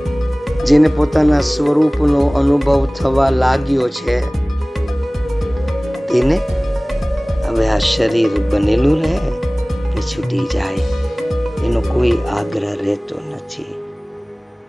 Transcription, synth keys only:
0.05 0.23 D#3 medium
0.05 0.23 B3 medium
0.05 0.23 C#4 medium
0.05 0.23 A#4 loud
0.47 0.83 D#3 medium
0.47 0.83 B3 medium
0.47 0.83 C#4 medium
0.47 0.83 A#4 medium
0.86 1.11 D#3 medium
0.86 1.11 B3 medium
0.86 1.11 C#4 medium
0.86 1.11 A#4 medium
1.12 1.51 D#3 medium
1.12 1.51 B3 medium
1.12 1.51 C#4 medium
1.12 1.51 A#4 loud
1.54 1.69 D#3 medium
1.54 1.69 B3 medium
1.54 1.70 C#4 medium
1.54 1.70 A#4 medium
2.20 2.37 F3 medium
2.20 2.37 C#4 medium
2.20 2.37 D#4 medium
2.20 2.37 B4 loud
2.61 2.97 F3 medium
2.61 2.97 C#4 medium
2.61 2.97 D#4 medium
2.61 2.98 B4 medium
3.00 3.25 F3 medium
3.00 3.25 C#4 medium
3.00 3.25 D#4 medium
3.00 3.25 B4 medium
3.27 3.65 F3 medium
3.27 3.65 C#4 medium
3.27 3.65 D#4 medium
3.27 3.65 B4 loud
3.68 4.04 F3 medium
3.68 4.04 C#4 medium
3.68 4.05 D#4 medium
3.68 4.05 B4 medium
4.07 4.32 F3 medium
4.07 4.32 C#4 medium
4.07 4.32 D#4 medium
4.07 4.32 B4 medium
4.34 4.51 F3 medium
4.34 4.51 C#4 medium
4.34 4.51 D#4 medium
4.34 4.52 B4 loud
4.75 5.11 F3 medium
4.75 5.12 C#4 medium
4.75 5.12 D#4 medium
4.75 5.12 B4 medium
5.14 5.39 F3 medium
5.14 5.39 C#4 medium
5.14 5.39 D#4 medium
5.14 5.40 B4 medium
5.41 5.79 F3 medium
5.41 5.79 C#4 medium
5.41 5.79 D#4 medium
5.41 5.79 B4 loud
5.82 5.98 F3 medium
5.82 5.98 C#4 medium
5.82 5.98 D#4 medium
5.82 5.98 B4 medium
6.48 6.66 F#3 medium
6.48 6.66 C#4 medium
6.48 6.66 F4 medium
6.48 6.66 A#4 loud
6.90 7.26 F#3 medium
6.90 7.26 C#4 medium
6.90 7.26 F4 medium
6.90 7.26 A#4 medium
7.28 7.53 F#3 medium
7.28 7.54 C#4 medium
7.28 7.54 F4 medium
7.28 7.54 A#4 medium
7.55 7.93 F#3 medium
7.55 7.93 C#4 medium
7.55 7.94 F4 medium
7.55 7.94 A#4 loud
7.97 8.33 F#3 medium
7.97 8.33 C#4 medium
7.97 8.33 F4 medium
7.97 8.33 A#4 medium
8.36 8.61 D#3 medium
8.36 8.61 B3 medium
8.36 8.61 C#4 medium
8.36 8.61 A#4 medium
8.62 8.80 D#3 medium
8.62 8.80 B3 medium
8.62 8.80 C#4 medium
8.62 8.80 A#4 loud
9.04 9.40 D#3 medium
9.04 9.40 B3 medium
9.04 9.40 C#4 medium
9.04 9.40 A#4 medium
9.43 9.68 D#3 medium
9.43 9.68 B3 medium
9.43 9.68 C#4 medium
9.43 9.68 A#4 medium
9.70 10.08 D#3 medium
9.70 10.08 B3 medium
9.70 10.08 C#4 medium
9.70 10.08 A#4 loud
10.11 10.26 D#3 medium
10.11 10.26 B3 medium
10.11 10.26 C#4 medium
10.11 10.27 A#4 medium
10.77 10.94 F3 medium
10.77 10.94 C#4 medium
10.77 10.94 D#4 medium
10.77 10.94 B4 loud
11.18 11.54 F3 medium
11.18 11.54 C#4 medium
11.18 11.54 D#4 medium
11.18 11.55 B4 medium
11.57 11.82 F3 medium
11.57 11.82 C#4 medium
11.57 11.82 D#4 medium
11.57 11.82 B4 medium
11.84 12.22 F3 medium
11.84 12.22 C#4 medium
11.84 12.22 D#4 medium
11.84 12.22 B4 loud
12.25 12.54 F3 medium
12.25 12.54 C#4 medium
12.25 12.54 D#4 medium
12.25 12.54 B4 medium

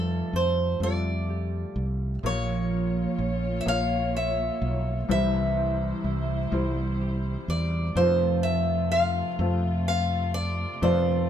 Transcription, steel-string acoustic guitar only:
0.00 0.36 A4 medium
0.36 0.79 C5 medium
0.83 1.85 D5 medium
2.26 3.60 C#5 medium
3.61 3.67 E5 medium
3.68 4.12 F5 medium
4.17 5.10 E5 medium
5.11 6.97 E5 medium
7.50 7.98 D5 medium
7.97 8.46 C5 medium
8.43 8.91 E5 medium
8.92 9.87 F5 medium
9.88 10.34 F5 medium
10.34 10.82 D5 medium
10.83 11.30 C5 medium

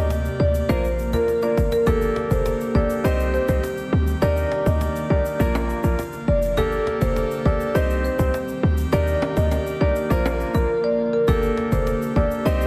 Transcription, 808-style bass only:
0.00 0.29 D2 loud
0.40 0.62 D2 medium
0.69 1.14 A#1 loud
1.57 1.69 G1 medium
1.87 2.09 G1 loud
2.31 2.53 F1 medium
2.75 2.86 G1 medium
3.05 3.38 C2 loud
3.49 3.60 C2 medium
3.93 4.15 D2 loud
4.22 4.45 D#2 loud
4.66 4.89 D2 loud
5.10 5.22 C2 medium
5.40 5.74 A#1 loud
5.84 5.95 A#1 loud
6.28 6.59 F1 medium
6.57 6.80 G1 loud
7.02 7.24 F1 medium
7.46 7.57 G1 medium
7.75 8.09 C2 loud
8.19 8.30 C2 medium
8.63 8.86 D2 loud
8.93 9.15 D#2 loud
9.37 9.59 D2 loud
9.81 9.92 C2 medium
10.10 10.44 A#1 loud
10.54 10.66 A#1 medium
11.28 11.50 G1 loud
11.72 11.95 F1 medium
12.16 12.27 G1 medium
12.46 12.66 C2 loud

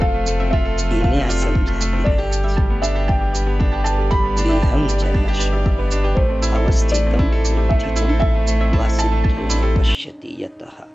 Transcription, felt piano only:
0.01 0.54 F5 medium
0.51 1.05 E5 medium
1.02 1.76 F5 medium
2.04 2.78 D5 medium
2.82 3.09 E5 medium
3.08 3.88 G5 loud
3.84 4.12 A5 medium
4.11 5.61 B5 loud
6.15 6.95 C5 medium
6.92 7.72 D5 loud
7.69 8.18 E5 medium
8.20 9.00 E5 loud
8.99 9.95 A5 loud

